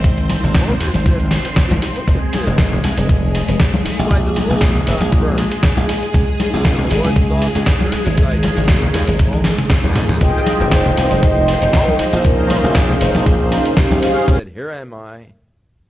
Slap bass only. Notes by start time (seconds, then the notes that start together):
Already playing: G#1
0.44 G#1
0.81 D#2
0.95 G#1
1.71 G#1
2.08 F1
2.47 F1
2.84 C2
2.98 F1
3.48 F1
3.86 muted slap bass stroke
3.99 A#1
4.50 A#1
4.87 F1
5.01 A#1
5.77 A#1
6.14 C#2
6.54 C#2
6.91 G#1
7.05 C#2
7.55 C#2
7.93 muted slap bass stroke
8.06 G#1
8.57 G#1
8.94 D#2
9.08 G#1
9.84 D#2
9.96 G#2
10.10 D#2
10.21 F1
10.61 F1
10.98 C2
11.11 F1
11.62 F1
12.00 muted slap bass stroke
12.13 A#1
12.64 A#1
13.01 F1
13.15 A#1
13.91 A#1
14.28 C#2